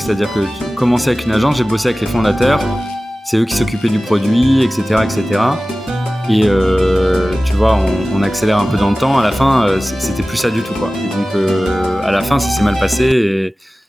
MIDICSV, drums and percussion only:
0, 0, Header, 1, 2, 480
1, 0, Start_track
1, 0, Key_signature, 0, "major"
1, 0, Tempo, 362319
1, 1285, Time_signature, 4, 2, 24, 8
1, 17377, End_track
2, 0, Start_track
2, 0, Title_t, "Drums"
2, 72, Note_on_c, 9, 70, 27
2, 75, Note_on_c, 9, 63, 94
2, 85, Note_on_c, 9, 73, 76
2, 205, Note_off_c, 9, 70, 0
2, 208, Note_off_c, 9, 63, 0
2, 217, Note_off_c, 9, 73, 0
2, 312, Note_on_c, 9, 70, 66
2, 317, Note_on_c, 9, 63, 35
2, 320, Note_on_c, 9, 74, 75
2, 322, Note_on_c, 9, 60, 63
2, 444, Note_off_c, 9, 70, 0
2, 449, Note_off_c, 9, 63, 0
2, 452, Note_off_c, 9, 74, 0
2, 455, Note_off_c, 9, 60, 0
2, 552, Note_on_c, 9, 70, 31
2, 554, Note_on_c, 9, 63, 36
2, 562, Note_on_c, 9, 75, 56
2, 571, Note_on_c, 9, 60, 32
2, 685, Note_off_c, 9, 70, 0
2, 686, Note_off_c, 9, 63, 0
2, 695, Note_off_c, 9, 75, 0
2, 704, Note_off_c, 9, 60, 0
2, 794, Note_on_c, 9, 70, 67
2, 795, Note_on_c, 9, 63, 86
2, 807, Note_on_c, 9, 73, 64
2, 810, Note_on_c, 9, 60, 71
2, 810, Note_on_c, 9, 61, 84
2, 926, Note_off_c, 9, 70, 0
2, 927, Note_off_c, 9, 63, 0
2, 939, Note_off_c, 9, 73, 0
2, 942, Note_off_c, 9, 60, 0
2, 942, Note_off_c, 9, 61, 0
2, 1035, Note_on_c, 9, 70, 30
2, 1048, Note_on_c, 9, 60, 36
2, 1050, Note_on_c, 9, 73, 64
2, 1167, Note_off_c, 9, 70, 0
2, 1181, Note_off_c, 9, 60, 0
2, 1182, Note_off_c, 9, 73, 0
2, 1278, Note_on_c, 9, 63, 34
2, 1278, Note_on_c, 9, 70, 71
2, 1285, Note_on_c, 9, 60, 65
2, 1285, Note_on_c, 9, 75, 64
2, 1292, Note_on_c, 9, 74, 65
2, 1410, Note_off_c, 9, 63, 0
2, 1411, Note_off_c, 9, 70, 0
2, 1417, Note_off_c, 9, 60, 0
2, 1418, Note_off_c, 9, 75, 0
2, 1424, Note_off_c, 9, 74, 0
2, 1515, Note_on_c, 9, 70, 32
2, 1518, Note_on_c, 9, 63, 35
2, 1648, Note_off_c, 9, 70, 0
2, 1651, Note_off_c, 9, 63, 0
2, 1760, Note_on_c, 9, 63, 92
2, 1761, Note_on_c, 9, 70, 74
2, 1761, Note_on_c, 9, 73, 63
2, 1775, Note_on_c, 9, 60, 62
2, 1892, Note_off_c, 9, 63, 0
2, 1894, Note_off_c, 9, 70, 0
2, 1894, Note_off_c, 9, 73, 0
2, 1908, Note_off_c, 9, 60, 0
2, 2000, Note_on_c, 9, 70, 27
2, 2002, Note_on_c, 9, 63, 36
2, 2002, Note_on_c, 9, 64, 85
2, 2003, Note_on_c, 9, 73, 81
2, 2008, Note_on_c, 9, 75, 75
2, 2009, Note_on_c, 9, 60, 37
2, 2132, Note_off_c, 9, 70, 0
2, 2135, Note_off_c, 9, 63, 0
2, 2135, Note_off_c, 9, 64, 0
2, 2135, Note_off_c, 9, 73, 0
2, 2140, Note_off_c, 9, 75, 0
2, 2141, Note_off_c, 9, 60, 0
2, 2240, Note_on_c, 9, 70, 73
2, 2242, Note_on_c, 9, 63, 32
2, 2250, Note_on_c, 9, 74, 70
2, 2251, Note_on_c, 9, 60, 70
2, 2372, Note_off_c, 9, 70, 0
2, 2374, Note_off_c, 9, 63, 0
2, 2383, Note_off_c, 9, 60, 0
2, 2383, Note_off_c, 9, 74, 0
2, 2484, Note_on_c, 9, 70, 29
2, 2487, Note_on_c, 9, 60, 35
2, 2487, Note_on_c, 9, 63, 33
2, 2617, Note_off_c, 9, 70, 0
2, 2619, Note_off_c, 9, 63, 0
2, 2620, Note_off_c, 9, 60, 0
2, 2724, Note_on_c, 9, 70, 66
2, 2726, Note_on_c, 9, 60, 74
2, 2726, Note_on_c, 9, 61, 91
2, 2728, Note_on_c, 9, 63, 91
2, 2728, Note_on_c, 9, 75, 63
2, 2740, Note_on_c, 9, 73, 63
2, 2857, Note_off_c, 9, 70, 0
2, 2859, Note_off_c, 9, 60, 0
2, 2859, Note_off_c, 9, 61, 0
2, 2860, Note_off_c, 9, 63, 0
2, 2861, Note_off_c, 9, 75, 0
2, 2873, Note_off_c, 9, 73, 0
2, 2968, Note_on_c, 9, 63, 88
2, 2969, Note_on_c, 9, 60, 36
2, 2969, Note_on_c, 9, 70, 29
2, 2977, Note_on_c, 9, 73, 69
2, 3101, Note_off_c, 9, 60, 0
2, 3101, Note_off_c, 9, 63, 0
2, 3102, Note_off_c, 9, 70, 0
2, 3110, Note_off_c, 9, 73, 0
2, 3202, Note_on_c, 9, 70, 88
2, 3210, Note_on_c, 9, 63, 99
2, 3212, Note_on_c, 9, 75, 106
2, 3218, Note_on_c, 9, 60, 99
2, 3222, Note_on_c, 9, 74, 85
2, 3335, Note_off_c, 9, 70, 0
2, 3343, Note_off_c, 9, 63, 0
2, 3344, Note_off_c, 9, 75, 0
2, 3350, Note_off_c, 9, 60, 0
2, 3354, Note_off_c, 9, 74, 0
2, 3447, Note_on_c, 9, 70, 99
2, 3449, Note_on_c, 9, 63, 97
2, 3452, Note_on_c, 9, 75, 89
2, 3455, Note_on_c, 9, 74, 110
2, 3461, Note_on_c, 9, 60, 96
2, 3579, Note_off_c, 9, 70, 0
2, 3581, Note_off_c, 9, 63, 0
2, 3584, Note_off_c, 9, 75, 0
2, 3588, Note_off_c, 9, 74, 0
2, 3593, Note_off_c, 9, 60, 0
2, 4654, Note_on_c, 9, 75, 103
2, 4656, Note_on_c, 9, 70, 98
2, 4657, Note_on_c, 9, 63, 107
2, 4660, Note_on_c, 9, 60, 104
2, 4663, Note_on_c, 9, 74, 97
2, 4787, Note_off_c, 9, 75, 0
2, 4789, Note_off_c, 9, 70, 0
2, 4790, Note_off_c, 9, 63, 0
2, 4793, Note_off_c, 9, 60, 0
2, 4796, Note_off_c, 9, 74, 0
2, 5139, Note_on_c, 9, 63, 39
2, 5139, Note_on_c, 9, 75, 68
2, 5141, Note_on_c, 9, 60, 63
2, 5146, Note_on_c, 9, 70, 72
2, 5272, Note_off_c, 9, 63, 0
2, 5272, Note_off_c, 9, 75, 0
2, 5274, Note_off_c, 9, 60, 0
2, 5278, Note_off_c, 9, 70, 0
2, 5379, Note_on_c, 9, 63, 39
2, 5385, Note_on_c, 9, 70, 32
2, 5511, Note_off_c, 9, 63, 0
2, 5517, Note_off_c, 9, 70, 0
2, 5622, Note_on_c, 9, 70, 70
2, 5623, Note_on_c, 9, 63, 91
2, 5624, Note_on_c, 9, 60, 55
2, 5624, Note_on_c, 9, 73, 61
2, 5755, Note_off_c, 9, 70, 0
2, 5756, Note_off_c, 9, 63, 0
2, 5756, Note_off_c, 9, 73, 0
2, 5757, Note_off_c, 9, 60, 0
2, 5862, Note_on_c, 9, 63, 33
2, 5862, Note_on_c, 9, 64, 80
2, 5864, Note_on_c, 9, 73, 80
2, 5865, Note_on_c, 9, 60, 37
2, 5866, Note_on_c, 9, 75, 64
2, 5872, Note_on_c, 9, 70, 31
2, 5994, Note_off_c, 9, 63, 0
2, 5994, Note_off_c, 9, 64, 0
2, 5997, Note_off_c, 9, 60, 0
2, 5997, Note_off_c, 9, 73, 0
2, 5998, Note_off_c, 9, 75, 0
2, 6005, Note_off_c, 9, 70, 0
2, 6102, Note_on_c, 9, 60, 68
2, 6103, Note_on_c, 9, 63, 37
2, 6103, Note_on_c, 9, 74, 74
2, 6110, Note_on_c, 9, 70, 69
2, 6234, Note_off_c, 9, 60, 0
2, 6236, Note_off_c, 9, 63, 0
2, 6236, Note_off_c, 9, 74, 0
2, 6242, Note_off_c, 9, 70, 0
2, 6345, Note_on_c, 9, 70, 31
2, 6346, Note_on_c, 9, 63, 34
2, 6349, Note_on_c, 9, 60, 36
2, 6478, Note_off_c, 9, 70, 0
2, 6479, Note_off_c, 9, 63, 0
2, 6482, Note_off_c, 9, 60, 0
2, 6579, Note_on_c, 9, 73, 66
2, 6583, Note_on_c, 9, 63, 89
2, 6583, Note_on_c, 9, 70, 66
2, 6587, Note_on_c, 9, 75, 64
2, 6589, Note_on_c, 9, 60, 72
2, 6589, Note_on_c, 9, 61, 89
2, 6712, Note_off_c, 9, 73, 0
2, 6715, Note_off_c, 9, 63, 0
2, 6715, Note_off_c, 9, 70, 0
2, 6719, Note_off_c, 9, 75, 0
2, 6722, Note_off_c, 9, 60, 0
2, 6722, Note_off_c, 9, 61, 0
2, 6820, Note_on_c, 9, 73, 70
2, 6822, Note_on_c, 9, 63, 89
2, 6825, Note_on_c, 9, 60, 39
2, 6826, Note_on_c, 9, 70, 34
2, 6953, Note_off_c, 9, 73, 0
2, 6955, Note_off_c, 9, 63, 0
2, 6958, Note_off_c, 9, 60, 0
2, 6959, Note_off_c, 9, 70, 0
2, 7059, Note_on_c, 9, 74, 68
2, 7063, Note_on_c, 9, 70, 74
2, 7064, Note_on_c, 9, 60, 68
2, 7065, Note_on_c, 9, 63, 36
2, 7192, Note_off_c, 9, 74, 0
2, 7195, Note_off_c, 9, 70, 0
2, 7197, Note_off_c, 9, 60, 0
2, 7198, Note_off_c, 9, 63, 0
2, 7305, Note_on_c, 9, 60, 32
2, 7306, Note_on_c, 9, 63, 36
2, 7309, Note_on_c, 9, 70, 32
2, 7438, Note_off_c, 9, 60, 0
2, 7438, Note_off_c, 9, 63, 0
2, 7442, Note_off_c, 9, 70, 0
2, 7534, Note_on_c, 9, 73, 71
2, 7541, Note_on_c, 9, 63, 95
2, 7541, Note_on_c, 9, 70, 79
2, 7542, Note_on_c, 9, 75, 70
2, 7548, Note_on_c, 9, 60, 55
2, 7667, Note_off_c, 9, 73, 0
2, 7673, Note_off_c, 9, 63, 0
2, 7673, Note_off_c, 9, 70, 0
2, 7674, Note_off_c, 9, 75, 0
2, 7681, Note_off_c, 9, 60, 0
2, 7776, Note_on_c, 9, 73, 80
2, 7778, Note_on_c, 9, 63, 92
2, 7781, Note_on_c, 9, 70, 28
2, 7908, Note_off_c, 9, 73, 0
2, 7911, Note_off_c, 9, 63, 0
2, 7914, Note_off_c, 9, 70, 0
2, 8021, Note_on_c, 9, 63, 34
2, 8022, Note_on_c, 9, 74, 73
2, 8025, Note_on_c, 9, 70, 74
2, 8027, Note_on_c, 9, 60, 71
2, 8154, Note_off_c, 9, 63, 0
2, 8154, Note_off_c, 9, 74, 0
2, 8157, Note_off_c, 9, 70, 0
2, 8160, Note_off_c, 9, 60, 0
2, 8258, Note_on_c, 9, 63, 36
2, 8267, Note_on_c, 9, 60, 34
2, 8267, Note_on_c, 9, 70, 30
2, 8268, Note_on_c, 9, 75, 69
2, 8391, Note_off_c, 9, 63, 0
2, 8399, Note_off_c, 9, 60, 0
2, 8400, Note_off_c, 9, 70, 0
2, 8400, Note_off_c, 9, 75, 0
2, 8504, Note_on_c, 9, 63, 84
2, 8506, Note_on_c, 9, 60, 74
2, 8506, Note_on_c, 9, 61, 85
2, 8506, Note_on_c, 9, 73, 71
2, 8511, Note_on_c, 9, 70, 66
2, 8637, Note_off_c, 9, 63, 0
2, 8638, Note_off_c, 9, 60, 0
2, 8638, Note_off_c, 9, 61, 0
2, 8638, Note_off_c, 9, 73, 0
2, 8643, Note_off_c, 9, 70, 0
2, 8740, Note_on_c, 9, 63, 75
2, 8745, Note_on_c, 9, 60, 38
2, 8745, Note_on_c, 9, 70, 33
2, 8745, Note_on_c, 9, 73, 73
2, 8872, Note_off_c, 9, 63, 0
2, 8877, Note_off_c, 9, 70, 0
2, 8877, Note_off_c, 9, 73, 0
2, 8878, Note_off_c, 9, 60, 0
2, 8979, Note_on_c, 9, 60, 62
2, 8980, Note_on_c, 9, 63, 37
2, 8982, Note_on_c, 9, 70, 68
2, 8985, Note_on_c, 9, 75, 64
2, 8987, Note_on_c, 9, 74, 65
2, 9111, Note_off_c, 9, 60, 0
2, 9112, Note_off_c, 9, 63, 0
2, 9115, Note_off_c, 9, 70, 0
2, 9117, Note_off_c, 9, 75, 0
2, 9120, Note_off_c, 9, 74, 0
2, 9216, Note_on_c, 9, 63, 34
2, 9220, Note_on_c, 9, 70, 33
2, 9349, Note_off_c, 9, 63, 0
2, 9353, Note_off_c, 9, 70, 0
2, 9456, Note_on_c, 9, 63, 97
2, 9459, Note_on_c, 9, 70, 80
2, 9467, Note_on_c, 9, 60, 59
2, 9469, Note_on_c, 9, 73, 61
2, 9589, Note_off_c, 9, 63, 0
2, 9591, Note_off_c, 9, 70, 0
2, 9600, Note_off_c, 9, 60, 0
2, 9602, Note_off_c, 9, 73, 0
2, 9698, Note_on_c, 9, 63, 35
2, 9698, Note_on_c, 9, 64, 82
2, 9699, Note_on_c, 9, 70, 28
2, 9704, Note_on_c, 9, 60, 36
2, 9706, Note_on_c, 9, 75, 67
2, 9716, Note_on_c, 9, 73, 78
2, 9831, Note_off_c, 9, 63, 0
2, 9831, Note_off_c, 9, 64, 0
2, 9831, Note_off_c, 9, 70, 0
2, 9837, Note_off_c, 9, 60, 0
2, 9838, Note_off_c, 9, 75, 0
2, 9848, Note_off_c, 9, 73, 0
2, 9938, Note_on_c, 9, 63, 32
2, 9941, Note_on_c, 9, 70, 75
2, 9942, Note_on_c, 9, 60, 69
2, 9957, Note_on_c, 9, 74, 78
2, 10070, Note_off_c, 9, 63, 0
2, 10074, Note_off_c, 9, 60, 0
2, 10074, Note_off_c, 9, 70, 0
2, 10089, Note_off_c, 9, 74, 0
2, 10178, Note_on_c, 9, 63, 36
2, 10186, Note_on_c, 9, 60, 39
2, 10186, Note_on_c, 9, 70, 26
2, 10311, Note_off_c, 9, 63, 0
2, 10319, Note_off_c, 9, 60, 0
2, 10319, Note_off_c, 9, 70, 0
2, 10420, Note_on_c, 9, 63, 90
2, 10421, Note_on_c, 9, 70, 65
2, 10433, Note_on_c, 9, 60, 71
2, 10433, Note_on_c, 9, 61, 91
2, 10433, Note_on_c, 9, 75, 69
2, 10436, Note_on_c, 9, 73, 68
2, 10552, Note_off_c, 9, 63, 0
2, 10554, Note_off_c, 9, 70, 0
2, 10565, Note_off_c, 9, 60, 0
2, 10565, Note_off_c, 9, 61, 0
2, 10565, Note_off_c, 9, 75, 0
2, 10568, Note_off_c, 9, 73, 0
2, 10661, Note_on_c, 9, 63, 92
2, 10665, Note_on_c, 9, 73, 69
2, 10668, Note_on_c, 9, 70, 31
2, 10673, Note_on_c, 9, 60, 38
2, 10794, Note_off_c, 9, 63, 0
2, 10798, Note_off_c, 9, 73, 0
2, 10801, Note_off_c, 9, 70, 0
2, 10805, Note_off_c, 9, 60, 0
2, 10907, Note_on_c, 9, 74, 74
2, 10911, Note_on_c, 9, 60, 70
2, 10911, Note_on_c, 9, 70, 70
2, 11039, Note_off_c, 9, 74, 0
2, 11043, Note_off_c, 9, 70, 0
2, 11044, Note_off_c, 9, 60, 0
2, 11142, Note_on_c, 9, 63, 38
2, 11148, Note_on_c, 9, 70, 30
2, 11157, Note_on_c, 9, 60, 32
2, 11274, Note_off_c, 9, 63, 0
2, 11281, Note_off_c, 9, 70, 0
2, 11289, Note_off_c, 9, 60, 0
2, 11380, Note_on_c, 9, 63, 93
2, 11383, Note_on_c, 9, 70, 79
2, 11388, Note_on_c, 9, 60, 59
2, 11388, Note_on_c, 9, 73, 66
2, 11390, Note_on_c, 9, 75, 65
2, 11513, Note_off_c, 9, 63, 0
2, 11515, Note_off_c, 9, 70, 0
2, 11520, Note_off_c, 9, 60, 0
2, 11521, Note_off_c, 9, 73, 0
2, 11522, Note_off_c, 9, 75, 0
2, 11627, Note_on_c, 9, 70, 28
2, 11629, Note_on_c, 9, 73, 72
2, 11760, Note_off_c, 9, 70, 0
2, 11761, Note_off_c, 9, 73, 0
2, 11862, Note_on_c, 9, 70, 73
2, 11866, Note_on_c, 9, 74, 75
2, 11876, Note_on_c, 9, 60, 67
2, 11994, Note_off_c, 9, 70, 0
2, 11999, Note_off_c, 9, 74, 0
2, 12009, Note_off_c, 9, 60, 0
2, 12102, Note_on_c, 9, 64, 98
2, 12106, Note_on_c, 9, 75, 67
2, 12108, Note_on_c, 9, 70, 27
2, 12110, Note_on_c, 9, 60, 32
2, 12235, Note_off_c, 9, 64, 0
2, 12238, Note_off_c, 9, 75, 0
2, 12240, Note_off_c, 9, 70, 0
2, 12242, Note_off_c, 9, 60, 0
2, 12337, Note_on_c, 9, 64, 102
2, 12341, Note_on_c, 9, 60, 76
2, 12341, Note_on_c, 9, 61, 92
2, 12341, Note_on_c, 9, 73, 75
2, 12342, Note_on_c, 9, 70, 75
2, 12469, Note_off_c, 9, 64, 0
2, 12474, Note_off_c, 9, 60, 0
2, 12474, Note_off_c, 9, 61, 0
2, 12474, Note_off_c, 9, 73, 0
2, 12475, Note_off_c, 9, 70, 0
2, 12577, Note_on_c, 9, 73, 72
2, 12578, Note_on_c, 9, 64, 87
2, 12580, Note_on_c, 9, 60, 34
2, 12586, Note_on_c, 9, 70, 35
2, 12710, Note_off_c, 9, 73, 0
2, 12711, Note_off_c, 9, 64, 0
2, 12713, Note_off_c, 9, 60, 0
2, 12718, Note_off_c, 9, 70, 0
2, 12818, Note_on_c, 9, 60, 70
2, 12820, Note_on_c, 9, 63, 37
2, 12822, Note_on_c, 9, 70, 71
2, 12822, Note_on_c, 9, 75, 75
2, 12823, Note_on_c, 9, 74, 67
2, 12950, Note_off_c, 9, 60, 0
2, 12953, Note_off_c, 9, 63, 0
2, 12954, Note_off_c, 9, 70, 0
2, 12955, Note_off_c, 9, 74, 0
2, 12955, Note_off_c, 9, 75, 0
2, 13060, Note_on_c, 9, 63, 35
2, 13061, Note_on_c, 9, 70, 31
2, 13193, Note_off_c, 9, 63, 0
2, 13193, Note_off_c, 9, 70, 0
2, 13292, Note_on_c, 9, 60, 59
2, 13292, Note_on_c, 9, 70, 77
2, 13294, Note_on_c, 9, 63, 95
2, 13305, Note_on_c, 9, 73, 67
2, 13425, Note_off_c, 9, 60, 0
2, 13425, Note_off_c, 9, 70, 0
2, 13427, Note_off_c, 9, 63, 0
2, 13438, Note_off_c, 9, 73, 0
2, 13534, Note_on_c, 9, 60, 36
2, 13535, Note_on_c, 9, 70, 29
2, 13537, Note_on_c, 9, 63, 35
2, 13537, Note_on_c, 9, 64, 82
2, 13537, Note_on_c, 9, 75, 70
2, 13541, Note_on_c, 9, 73, 72
2, 13666, Note_off_c, 9, 60, 0
2, 13667, Note_off_c, 9, 70, 0
2, 13669, Note_off_c, 9, 63, 0
2, 13669, Note_off_c, 9, 64, 0
2, 13670, Note_off_c, 9, 75, 0
2, 13673, Note_off_c, 9, 73, 0
2, 13769, Note_on_c, 9, 60, 67
2, 13773, Note_on_c, 9, 70, 74
2, 13774, Note_on_c, 9, 63, 32
2, 13774, Note_on_c, 9, 64, 68
2, 13777, Note_on_c, 9, 74, 76
2, 13902, Note_off_c, 9, 60, 0
2, 13906, Note_off_c, 9, 63, 0
2, 13906, Note_off_c, 9, 64, 0
2, 13906, Note_off_c, 9, 70, 0
2, 13910, Note_off_c, 9, 74, 0
2, 14011, Note_on_c, 9, 70, 30
2, 14013, Note_on_c, 9, 60, 34
2, 14013, Note_on_c, 9, 63, 34
2, 14144, Note_off_c, 9, 70, 0
2, 14145, Note_off_c, 9, 60, 0
2, 14146, Note_off_c, 9, 63, 0
2, 14247, Note_on_c, 9, 60, 73
2, 14247, Note_on_c, 9, 61, 91
2, 14249, Note_on_c, 9, 70, 68
2, 14250, Note_on_c, 9, 63, 90
2, 14252, Note_on_c, 9, 75, 66
2, 14260, Note_on_c, 9, 73, 73
2, 14379, Note_off_c, 9, 60, 0
2, 14379, Note_off_c, 9, 61, 0
2, 14382, Note_off_c, 9, 70, 0
2, 14383, Note_off_c, 9, 63, 0
2, 14385, Note_off_c, 9, 75, 0
2, 14393, Note_off_c, 9, 73, 0
2, 14482, Note_on_c, 9, 60, 36
2, 14491, Note_on_c, 9, 70, 35
2, 14493, Note_on_c, 9, 63, 97
2, 14495, Note_on_c, 9, 73, 68
2, 14614, Note_off_c, 9, 60, 0
2, 14623, Note_off_c, 9, 70, 0
2, 14626, Note_off_c, 9, 63, 0
2, 14627, Note_off_c, 9, 73, 0
2, 14720, Note_on_c, 9, 60, 73
2, 14722, Note_on_c, 9, 70, 76
2, 14736, Note_on_c, 9, 74, 71
2, 14852, Note_off_c, 9, 60, 0
2, 14855, Note_off_c, 9, 70, 0
2, 14869, Note_off_c, 9, 74, 0
2, 14969, Note_on_c, 9, 60, 32
2, 14970, Note_on_c, 9, 70, 32
2, 15101, Note_off_c, 9, 60, 0
2, 15102, Note_off_c, 9, 70, 0
2, 15203, Note_on_c, 9, 70, 82
2, 15211, Note_on_c, 9, 60, 60
2, 15211, Note_on_c, 9, 73, 65
2, 15211, Note_on_c, 9, 75, 72
2, 15212, Note_on_c, 9, 63, 99
2, 15335, Note_off_c, 9, 70, 0
2, 15343, Note_off_c, 9, 60, 0
2, 15343, Note_off_c, 9, 75, 0
2, 15344, Note_off_c, 9, 63, 0
2, 15344, Note_off_c, 9, 73, 0
2, 15443, Note_on_c, 9, 70, 29
2, 15445, Note_on_c, 9, 63, 102
2, 15452, Note_on_c, 9, 73, 82
2, 15575, Note_off_c, 9, 70, 0
2, 15578, Note_off_c, 9, 63, 0
2, 15585, Note_off_c, 9, 73, 0
2, 15684, Note_on_c, 9, 70, 68
2, 15687, Note_on_c, 9, 63, 31
2, 15688, Note_on_c, 9, 60, 73
2, 15688, Note_on_c, 9, 74, 78
2, 15817, Note_off_c, 9, 70, 0
2, 15819, Note_off_c, 9, 63, 0
2, 15820, Note_off_c, 9, 74, 0
2, 15821, Note_off_c, 9, 60, 0
2, 15925, Note_on_c, 9, 63, 37
2, 15928, Note_on_c, 9, 70, 29
2, 15930, Note_on_c, 9, 75, 66
2, 15932, Note_on_c, 9, 60, 34
2, 16057, Note_off_c, 9, 63, 0
2, 16061, Note_off_c, 9, 70, 0
2, 16063, Note_off_c, 9, 75, 0
2, 16064, Note_off_c, 9, 60, 0
2, 16163, Note_on_c, 9, 70, 72
2, 16164, Note_on_c, 9, 63, 87
2, 16170, Note_on_c, 9, 73, 64
2, 16175, Note_on_c, 9, 60, 68
2, 16175, Note_on_c, 9, 61, 87
2, 16295, Note_off_c, 9, 70, 0
2, 16297, Note_off_c, 9, 63, 0
2, 16302, Note_off_c, 9, 73, 0
2, 16307, Note_off_c, 9, 60, 0
2, 16307, Note_off_c, 9, 61, 0
2, 16404, Note_on_c, 9, 63, 81
2, 16404, Note_on_c, 9, 70, 30
2, 16410, Note_on_c, 9, 73, 73
2, 16412, Note_on_c, 9, 60, 37
2, 16537, Note_off_c, 9, 63, 0
2, 16537, Note_off_c, 9, 70, 0
2, 16542, Note_off_c, 9, 73, 0
2, 16544, Note_off_c, 9, 60, 0
2, 16640, Note_on_c, 9, 70, 71
2, 16641, Note_on_c, 9, 75, 66
2, 16645, Note_on_c, 9, 74, 71
2, 16653, Note_on_c, 9, 60, 70
2, 16772, Note_off_c, 9, 70, 0
2, 16773, Note_off_c, 9, 75, 0
2, 16777, Note_off_c, 9, 74, 0
2, 16785, Note_off_c, 9, 60, 0
2, 16874, Note_on_c, 9, 70, 32
2, 17006, Note_off_c, 9, 70, 0
2, 17118, Note_on_c, 9, 70, 75
2, 17120, Note_on_c, 9, 63, 102
2, 17123, Note_on_c, 9, 60, 58
2, 17125, Note_on_c, 9, 73, 69
2, 17250, Note_off_c, 9, 70, 0
2, 17252, Note_off_c, 9, 63, 0
2, 17256, Note_off_c, 9, 60, 0
2, 17257, Note_off_c, 9, 73, 0
2, 17377, End_track
0, 0, End_of_file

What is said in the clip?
c'est-à-dire que j'ai commencé avec une agence, j'ai bossé avec les fondateurs, c'est eux qui s'occupaient du produit, etc., etc. Et euh, tu vois, on, accélère un peu dans le temps. À la fin, euh, c'était plus ça du tout, quoi. Et donc, euh, à la fin, ça s'est mal passé.